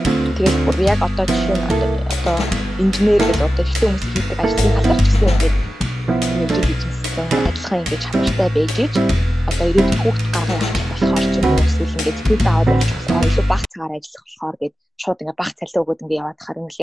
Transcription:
0.05 upright bass D2, hollow-body jazz guitar D3 A3 C4 F4, kick, ride
0.46 hollow-body jazz guitar D3 A3 C4 F4, hi-hat pedal, ride
0.72 ride
0.87 upright bass G1, kick, ride
1.28 hollow-body jazz guitar F3 B3 E4, hi-hat pedal, ride
1.55 ride
1.69 upright bass C2, hollow-body jazz guitar A#3 E4 A4, kick, ride
2.10 hi-hat pedal, ride
2.25 snare
2.37 snare, ride
2.51 upright bass G1, kick, ride
2.93 hi-hat pedal, ride
3.19 hollow-body jazz guitar A#3 E4 A4, snare, ride
3.33 upright bass C2, kick, ride
3.75 hi-hat pedal, ride
4.01 upright bass A#1, ride
4.16 upright bass G1, kick, ride
4.43 hollow-body jazz guitar A#3 E4 A4
4.57 upright bass G#1, hi-hat pedal, ride
4.84 hollow-body jazz guitar F3 B3 E4, ride
4.98 upright bass G1, kick, ride
5.13 snare
5.26 snare
5.40 hi-hat pedal, ride
5.66 muted upright bass stroke
5.80 upright bass B1, kick, ride
6.08 hollow-body jazz guitar F3 B3 E4
6.22 hi-hat pedal, ride
6.49 hollow-body jazz guitar F3 A3 D4, ride
6.63 upright bass B1, kick, ride
7.04 hi-hat pedal, ride
7.31 hollow-body jazz guitar E3 C4 D4 G#4, ride
7.45 upright bass E2, kick
7.86 upright bass A#1, hi-hat pedal, ride
8.12 hollow-body jazz guitar G3 C4 E4, ride
8.27 upright bass A1, kick, ride
8.68 hi-hat pedal, ride
8.95 hollow-body jazz guitar G3 C4 E4, ride
9.09 upright bass E1, kick, ride
9.51 hi-hat pedal, ride
9.78 hollow-body jazz guitar G3 C4 E4, ride
9.92 upright bass A1, kick, ride
10.19 ride
10.33 hi-hat pedal, ride
10.48 snare
10.61 snare, ride
10.75 upright bass E1, kick, ride
11.02 hollow-body jazz guitar G3 C4 E4
11.16 hi-hat pedal, ride
11.42 upright bass C#2, hollow-body jazz guitar D3 C4 F#4 B4, ride
11.57 upright bass D2, kick, ride
11.99 hi-hat pedal, ride
12.25 upright bass D#2, kick, ride
12.39 upright bass A1, kick, ride
12.67 hollow-body jazz guitar D3 C4 F#4 B4
12.81 hi-hat pedal, ride
12.94 upright bass B1
13.08 upright bass F#1, hollow-body jazz guitar F3 B3 E4, ride
13.22 upright bass G1, kick, ride

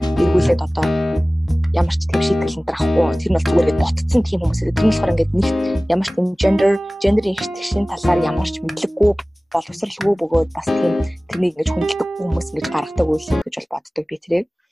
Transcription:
Already playing: fingered electric bass C#2, steel-string acoustic guitar A#3 D#4 G4
0.02 snare
0.16 fingered electric bass D#2, steel-string acoustic guitar D#3 A#3 D#4 G4, kick, shaker
0.47 steel-string acoustic guitar D#3 A#3, shaker
0.67 shaker
0.82 steel-string acoustic guitar D#3 A#3 D#4 G4, finger snap, shaker
1.14 fingered electric bass D#2, steel-string acoustic guitar D#3, shaker
1.48 fingered electric bass D#2, steel-string acoustic guitar D#3 A#3, shaker
1.64 finger snap
1.80 kick, shaker
2.13 steel-string acoustic guitar D#3 A#3 D#4 G4, finger snap, shaker
2.45 fingered electric bass C#2, steel-string acoustic guitar D#3 A#3, shaker
2.80 fingered electric bass D#2, steel-string acoustic guitar D#3 A#3 D#4 G4, shaker
3.13 steel-string acoustic guitar D#3 A#3, shaker
3.30 fingered electric bass D#2
3.46 steel-string acoustic guitar D#3 A#3 D#4 G4, finger snap, shaker
3.78 fingered electric bass D#2, steel-string acoustic guitar D#3 A#3, kick, shaker
3.96 shaker
4.11 steel-string acoustic guitar D#3 A#3, kick, shaker
4.44 fingered electric bass A#1, kick, shaker
4.76 fingered electric bass G1, steel-string acoustic guitar D#3 A#3 D#4 G4, finger snap, shaker
5.09 fingered electric bass G1, steel-string acoustic guitar D#3 A#3, shaker
5.42 steel-string acoustic guitar G#3 C4 D#4 G4, kick, shaker
5.59 shaker
5.74 steel-string acoustic guitar G#3, kick, shaker
5.91 shaker
6.07 steel-string acoustic guitar G#3 C4, finger snap, shaker
6.25 shaker
6.41 nylon-string guitar D#4, kick
6.58 nylon-string guitar G4, shaker
6.74 shaker
6.90 finger snap, shaker
7.05 steel-string acoustic guitar G#3 C4, kick
7.22 shaker
7.38 steel-string acoustic guitar G#3 C4, nylon-string guitar F4, finger snap, shaker
7.55 shaker
7.71 steel-string acoustic guitar G#3 C4, kick
7.88 shaker
8.03 steel-string acoustic guitar D#3 F3 A#3 D#4 F4, nylon-string guitar D#4, kick, shaker
8.21 shaker
8.37 steel-string acoustic guitar D#3 F3, kick
8.54 shaker
8.69 steel-string acoustic guitar D#3 F3, finger snap, shaker
8.87 shaker
9.03 kick
9.19 shaker
9.35 shaker
9.52 finger snap, shaker
9.68 steel-string acoustic guitar D#3 F3
9.85 shaker
10.01 steel-string acoustic guitar D#3 F3, finger snap, shaker
10.18 shaker
10.34 steel-string acoustic guitar G#3 C4, kick
10.50 shaker
10.67 steel-string acoustic guitar G#3 C4 D#4 G4, shaker
10.83 shaker
10.99 steel-string acoustic guitar G#3 C4, kick
11.16 shaker
11.31 steel-string acoustic guitar G#3 C4, finger snap, shaker
11.50 shaker
11.66 nylon-string guitar D#4, kick
11.81 nylon-string guitar G4, shaker
11.99 shaker
12.16 shaker
12.30 steel-string acoustic guitar G#3 C4, kick
12.49 shaker
12.62 steel-string acoustic guitar G#3, nylon-string guitar F4, finger snap, shaker
12.66 steel-string acoustic guitar C4
12.82 shaker
12.96 steel-string acoustic guitar G#3 C4, kick
13.14 shaker
13.28 steel-string acoustic guitar C#3 F3 G#3, nylon-string guitar D#4, kick, shaker
13.32 steel-string acoustic guitar C#4 F4

